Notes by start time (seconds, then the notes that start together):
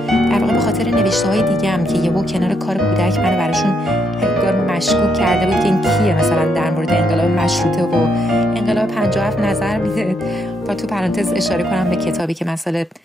Already playing: F5
0.08 D#1 D#2 D#3 A#3 F#5
0.13 F#4
0.50 G#1 G#2 F3 B3 G#4 F5
0.93 A#1 A#2 F3 A#3 G#4 D5
1.12 B4
1.36 D#1 D#2 D5
1.86 D#3 A#3 F#4 D#5
2.37 D#3 A#3 F#4
2.79 G#1 G#2 B4 D#5
3.16 B3 G#4 F5
3.26 D#5 F#5
3.53 D#3 B3 G#4 D#5 G#5
3.86 A#1 A#2 D5 F5
4.22 B3 G#4 B4 D#5
4.36 A#4 D5
4.58 D3 B3 G#4
4.88 D#1 D#2 A#4 D#5
5.19 A#3 F#4 F5
5.27 D#5 F#5
5.52 D#3 A#3 F#4 F5 G#5
5.84 G#1 G#2 B4 F5
6.19 B3 F4 B4 D#5
6.36 A#4 C#5
6.56 F3 B3 F4
6.88 G#1 G#2 C5 F5
7.22 C4 F4
7.40 G5 A#5
7.59 D#3 C4 F4 F5 G#5
7.93 A#1 A#2 D#5 G5
8.29 A#3 F4 D5 F5
8.68 D3 A#3 F4
9.01 C1 C2 C5 D#5
9.37 D#4 G#4 A#4 D5
9.78 D#3 D#4 G#4 C5
10.19 A#1 A#2 G4 C5
10.62 D#4 G4 A#4
11.07 A#1 A#2 F3 D4 F4
11.27 D5
11.46 D#2 D#5
11.64 F5
11.86 G3 A#3 D#4 D#5